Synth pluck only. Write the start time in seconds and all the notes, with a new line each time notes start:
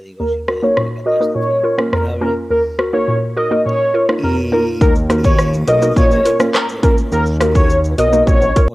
0.20 D#2
0.48 F#4 A#4
0.62 A#3 D#4 F#4 A#4
0.77 A#2
1.06 F#4 A#4
1.20 A#3 D#4 F#4 A#4
1.35 A#2
1.64 F4 A#4
1.78 A#3 C#4 F4 A#4
1.93 F2
2.21 A#3 C#4 F4 A#4
2.50 D#2
2.79 F#4 A#4
2.93 A#3 D#4 F#4 A#4
3.08 A#2
3.37 F#4 A#4
3.51 A#3 D#4 F#4 A#4
3.66 A#2
3.94 F4 A#4
4.09 A#3 D#4 F4 A#4
4.23 F2
4.52 A#3 D#4 F4 A#4
5.10 A#3 D#4 F#4 A#4
5.67 F#4 A#4
5.82 A#3 D#4 F#4 A#4
6.25 F4 A#4
6.40 A#3 C#4 F4 A#4
6.83 A#3 C#4 F4 A#4
7.40 A#3 D#4 F#4 A#4
7.98 F#4 A#4
8.13 A#3 D#4 F#4 A#4
8.56 F4 A#4